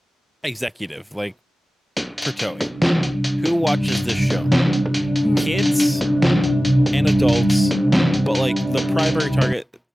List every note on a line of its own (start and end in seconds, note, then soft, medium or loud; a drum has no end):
1.96 9.53 C3 medium
1.96 9.53 G3 medium
1.96 8.73 D4 medium
1.96 kick loud
1.96 closed hi-hat medium
2.18 closed hi-hat soft
2.22 closed hi-hat medium
2.25 closed hi-hat medium
2.39 closed hi-hat medium
2.60 kick loud
2.60 closed hi-hat medium
2.82 snare loud
2.82 closed hi-hat medium
3.03 closed hi-hat soft
3.24 closed hi-hat medium
3.45 kick medium
3.45 closed hi-hat soft
3.67 closed hi-hat medium
3.88 closed hi-hat soft
3.92 closed hi-hat medium
3.95 closed hi-hat medium
4.09 closed hi-hat medium
4.30 kick loud
4.30 closed hi-hat soft
4.52 snare loud
4.52 closed hi-hat medium
4.73 closed hi-hat soft
4.86 kick medium
4.94 closed hi-hat medium
5.16 closed hi-hat soft
5.37 kick loud
5.37 closed hi-hat medium
5.58 closed hi-hat soft
5.63 closed hi-hat medium
5.65 closed hi-hat medium
5.80 closed hi-hat medium
6.01 kick loud
6.01 closed hi-hat soft
6.22 snare loud
6.22 closed hi-hat medium
6.44 closed hi-hat soft
6.65 closed hi-hat medium
6.86 kick medium
6.86 closed hi-hat soft
7.07 closed hi-hat medium
7.29 closed hi-hat soft
7.33 closed hi-hat medium
7.36 closed hi-hat medium
7.50 closed hi-hat medium
7.71 kick loud
7.71 closed hi-hat soft
7.92 snare loud
7.92 closed hi-hat medium
8.14 closed hi-hat soft
8.26 kick medium
8.35 closed hi-hat medium
8.56 closed hi-hat soft
8.77 9.53 D#4 medium
8.77 kick loud
8.77 closed hi-hat medium
8.99 closed hi-hat soft
9.03 closed hi-hat medium
9.06 closed hi-hat medium
9.20 closed hi-hat medium
9.41 kick loud
9.41 closed hi-hat soft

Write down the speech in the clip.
executive like for Toei who watches this show Hmm. kids and adults but like the primary target